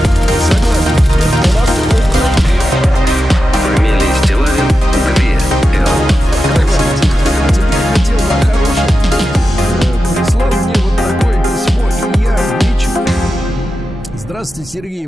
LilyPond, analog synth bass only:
\new Staff \with { instrumentName = "Analog synth bass" } { \clef bass \time 4/4 \key f \minor \tempo 4 = 129 ees,8 ees,4~ ees,16 ees,8 ees,8 ees,16 ees,8 ees,8 | c,8 c,4~ c,16 c,8 c,16 c,8 r8 c,8~ | c,8 c,4~ c,16 c,8 c,8. c,8. c,16 | r8 des,4~ des,16 des,8 des,16 des,8 r8 des,8~ |
des,8 des,4~ des,16 des,8 des,8 des,16 des,8 des,8 | f,8 f,4~ f,16 f,8 f,16 f,8 r8 f,8 | r1 | f,8 r2. r8 | }